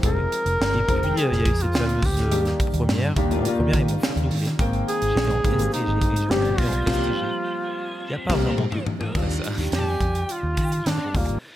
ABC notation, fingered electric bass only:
X:1
M:4/4
L:1/16
Q:1/4=105
K:Eb
V:1 name="Fingered electric bass" clef=bass
F,,,2 z F,,, G,,,2 F,,,2 z F,,, F,,2 D,,2 D,,2 | E,,2 z E,, G,,2 E,,2 z E,, E,2 z E,, E,2 | A,,,2 z A,,, B,,,2 A,,,2 z A,,, A,,2 G,,,2 =B,,,2 | C,,2 z8 C,,2 z4 |
E,,2 z E,, F,,2 F,,2 z E,, E,2 E, z E,, A,,, |]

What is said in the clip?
tomber. Et puis, euh, il y a eu cette fameuse euh, première. En première, ils m'ont fait redoubler. J'étais en STG et j'ai redoublé en STG. Il n'y a pas vraiment de honte à ça. j'ai trop honte.